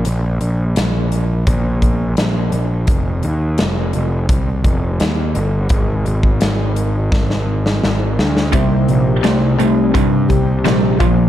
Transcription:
<<
  \new Staff \with { instrumentName = "Twelve-string acoustic guitar" } { \time 4/4 \key c \minor \tempo 4 = 85 r1 | r1 | r1 | <c ees bes c' g'>4 <ees c' g'>4. <bes c' g'>8 <ees bes c' g'>8 <bes d' f'>8 | }
  \new Staff \with { instrumentName = "Distorted electric guitar" } { \clef bass \time 4/4 \key c \minor r1 | r1 | r1 | <c g>4 <c a>8 <c a>8 <c g>4 <c g>8 <bes, f>8 | }
  \new Staff \with { instrumentName = "Overdriven electric guitar" } { \clef bass \time 4/4 \key c \minor r1 | r1 | r1 | <c g>4 <c a>8 <c a>8 <c g>4 <c g>8 <bes, f>8 | }
  \new Staff \with { instrumentName = "Picked electric bass" } { \clef bass \time 4/4 \key c \minor bes,,8 bes,,8 bes,,4 bes,,4 bes,,8 bes,,8 | f,,8 ees,8 f,,8 f,,8 c,8 f,,8 ees,8 g,,8 | aes,,8 aes,,8 aes,,4 aes,,4 aes,,8 d,8 | c,8 bes,,8 c,8 c,8 g,8 c,8 bes,,8 bes,,8 | }
  \new DrumStaff \with { instrumentName = "Drums" } \drummode { \time 4/4 hh8 hh8 <hh sn>8 hh8 <hh bd>8 <hh bd>8 <hh sn>8 hh8 | <hh bd>8 hh8 <hh sn>8 hh8 <hh bd>8 <hh bd>8 <hh sn>8 hh8 | <hh bd>8 hh16 bd16 <hh sn>8 hh8 <bd sn>16 sn8 sn16 sn8 sn16 sn16 | <hh bd>8 hh8 <hh sn>8 hh8 <hh bd>8 <hh bd>8 <hh sn>8 <hh bd>8 | }
>>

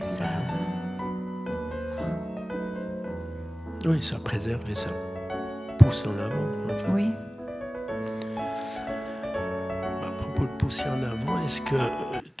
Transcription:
<<
  \new Staff \with { instrumentName = "Grand piano" } { \time 3/4 \key fis \minor \tempo 4 = 119 d''8 fis''8 a''4 b''4 | b'8 c''8 e''8. dis''16 b'8 c''8 | b'2~ b'8 r8 | <a' cis''>8. e''16 <cis'' fis''>8. e''16 <b' d''>8. cis''16 |
<gis' b'>8. d''16 <b' e''>4~ <b' e''>16 d''16 cis''16 b'16 | <a' cis''>4 <e'' gis''>8. fis''16 <cis'' e''>8. d''16 | <a' cis''>8. e''16 <cis'' fis''>4. r8 | <d'' fis''>4 <fis'' b''>8. a''16 <e'' gis''>8. fis''16 | }
  \new Staff \with { instrumentName = "Grand piano" } { \time 3/4 \key fis \minor fis,4 <fis b d'>4 <fis b d'>4 | dis,4 <fis a dis'>4 <fis a dis'>4 | e,4 <e a b>4 <e, e gis b>4 | fis,4 <a cis' fis'>4 <a cis' fis'>4 |
gis,4 <b e'>4 <b e'>4 | a,4 <a cis' e'>4 <a cis' e'>4 | fis,4 <a cis' fis'>4 <a cis' fis'>4 | d,4 <b d' fis'>4 <b d' fis'>4 | }
>>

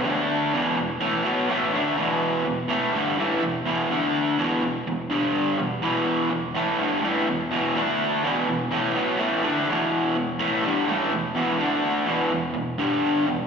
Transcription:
\new Staff \with { instrumentName = "Overdriven electric guitar" } { \clef bass \time 4/4 \key e \minor \tempo 4 = 125 <d a d'>4 <e, b, e>8 <e, b,>8 <a, e a>8 <b, fis b>8 <a, e a>8 <d a d'>8 | <e, b, e>4 <e, b,>8 <a, e a>8 <g, d g>8 <a, e a>8 <e, b,>8 <e, b, e>8 | <d a d'>4 <e, b, e>8 <e, b,>8 <e, b,>8 <g, d g>4 <e, b,>8 | <e, b, e>4 <e, b,>8 <a, e a>8 <g, d g>8 <a, e a>8 <e, b,>8 <e, b, e>8 |
<d a d'>4 <e, b, e>8 <e, b,>8 <a, e a>8 <b, fis b>8 <a, e a>8 <d a d'>8 | <e, b, e>4 <e, b,>8 <a, e a>8 <g, d g>8 <a, e a>8 <e, b,>8 <e, b, e>8 | <d a d'>4 <e, b, e>8 <e, b,>8 <e, b,>8 <g, d g>4 <e, b,>8 | }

